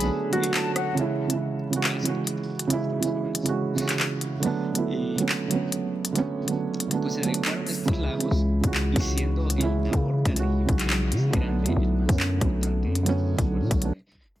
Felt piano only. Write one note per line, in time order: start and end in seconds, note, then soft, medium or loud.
0.00 0.30 D3 medium
0.00 0.31 F#3 medium
0.00 0.33 A3 medium
0.00 0.02 B3 medium
0.00 0.28 B3 medium
0.00 0.99 C#4 loud
0.00 0.03 D4 medium
0.00 0.29 D4 medium
0.30 0.85 D3 medium
0.30 0.86 F#3 medium
0.30 0.86 A3 medium
0.34 0.87 B3 medium
0.34 0.88 D4 medium
0.95 1.23 C#3 loud
0.95 1.24 E3 medium
0.95 1.24 G#3 medium
0.99 1.25 C#4 medium
0.99 1.26 E4 loud
1.27 1.64 C#3 medium
1.27 1.65 E3 medium
1.27 1.66 G#3 medium
1.31 1.66 C#4 medium
1.31 1.67 E4 medium
1.70 1.98 C#3 medium
1.70 1.99 E3 medium
1.70 2.00 G#3 medium
1.75 2.01 C#4 medium
1.75 2.01 F#4 medium
2.03 2.58 C#3 medium
2.03 2.58 E3 medium
2.03 2.59 G#3 medium
2.07 2.60 C#4 medium
2.07 2.60 F#4 medium
2.67 2.96 C#3 loud
2.67 2.96 E3 medium
2.67 2.97 G#3 medium
2.72 2.98 C#4 medium
2.72 2.98 E4 loud
2.99 3.37 C#3 medium
2.99 3.37 E3 medium
2.99 3.38 G#3 medium
3.04 3.39 C#4 medium
3.04 3.40 E4 medium
3.43 3.71 C#3 medium
3.43 3.72 E3 medium
3.43 3.72 G#3 medium
3.47 3.73 C#4 medium
3.47 3.74 F#4 medium
3.75 4.30 C#3 medium
3.75 4.31 E3 medium
3.75 4.31 G#3 medium
3.79 4.32 C#4 medium
3.79 4.33 F#4 medium
4.40 4.68 D3 medium
4.40 4.69 F#3 medium
4.40 4.70 A3 medium
4.44 4.70 B3 medium
4.44 4.71 D4 loud
4.72 5.09 D3 medium
4.72 5.10 F#3 medium
4.72 5.11 A3 medium
4.77 5.12 B3 medium
4.77 5.12 E4 medium
5.16 5.44 D3 medium
5.16 5.44 F#3 medium
5.16 5.45 A3 medium
5.20 5.46 B3 medium
5.20 5.47 C#4 medium
5.48 6.03 D3 medium
5.48 6.04 F#3 medium
5.48 6.04 A3 medium
5.53 6.05 B3 medium
5.53 6.06 C#4 medium
6.12 6.41 D3 medium
6.12 6.41 F#3 medium
6.12 6.42 A3 medium
6.17 6.43 B3 medium
6.17 6.44 C#4 loud
6.45 6.82 D3 medium
6.45 6.83 F#3 medium
6.45 6.84 A3 medium
6.49 6.84 B3 medium
6.49 6.85 D4 medium
6.88 7.16 D3 medium
6.88 7.17 F#3 medium
6.88 7.18 A3 medium
6.92 7.19 B3 medium
6.92 7.19 D4 medium
7.21 7.75 D3 medium
7.21 7.76 F#3 medium
7.21 7.77 A3 medium
7.25 7.78 B3 medium
7.25 7.78 D4 medium
7.85 8.14 C#3 loud
7.85 8.14 E3 medium
7.85 8.15 G#3 medium
7.90 8.16 C#4 medium
7.90 8.16 E4 loud
8.18 8.55 C#3 medium
8.18 8.55 E3 medium
8.18 8.56 G#3 medium
8.22 8.57 C#4 medium
8.22 8.58 E4 medium
8.61 8.89 C#3 medium
8.61 8.90 E3 medium
8.61 8.91 G#3 medium
8.65 8.91 C#4 medium
8.65 8.92 F#4 medium
8.93 9.48 C#3 medium
8.93 9.49 E3 medium
8.93 9.50 G#3 medium
8.98 9.50 C#4 medium
8.98 9.51 F#4 medium
9.58 9.86 C#3 medium
9.58 9.87 E3 medium
9.58 9.88 G#3 medium
9.62 9.88 C#4 medium
9.62 9.89 E4 loud
9.90 10.27 C#3 medium
9.90 10.28 E3 medium
9.90 10.29 G#3 medium
9.94 10.29 C#4 medium
9.94 10.30 E4 medium
10.34 10.62 C#3 medium
10.34 10.62 E3 medium
10.34 10.63 G#3 medium
10.38 10.64 C#4 medium
10.38 10.65 F#4 medium
10.66 11.21 C#3 medium
10.66 11.21 E3 medium
10.66 11.22 G#3 medium
10.70 11.23 C#4 medium
10.70 11.24 F#4 medium
11.30 11.59 D3 medium
11.30 11.60 F#3 medium
11.30 11.60 A3 medium
11.35 11.61 B3 medium
11.35 11.62 D4 loud
11.63 12.00 D3 medium
11.63 12.01 F#3 medium
11.63 12.02 A3 medium
11.67 12.02 B3 medium
11.67 12.03 E4 medium
12.06 12.34 D3 medium
12.06 12.35 F#3 medium
12.06 12.36 A3 medium
12.11 12.37 B3 medium
12.11 12.37 C#4 medium
12.39 12.94 D3 medium
12.39 12.94 F#3 medium
12.39 12.95 A3 medium
12.43 12.96 B3 medium
12.43 12.97 C#4 medium
13.03 13.31 D3 medium
13.03 13.32 F#3 medium
13.03 13.33 A3 medium
13.07 13.34 B3 medium
13.07 13.34 C#4 loud
13.36 13.73 D3 medium
13.36 13.74 F#3 medium
13.36 13.74 A3 medium
13.40 13.75 B3 medium
13.40 13.76 D4 medium
13.79 13.94 D3 medium
13.79 13.94 F#3 medium
13.79 13.94 A3 medium
13.83 13.94 B3 medium
13.83 13.94 D4 medium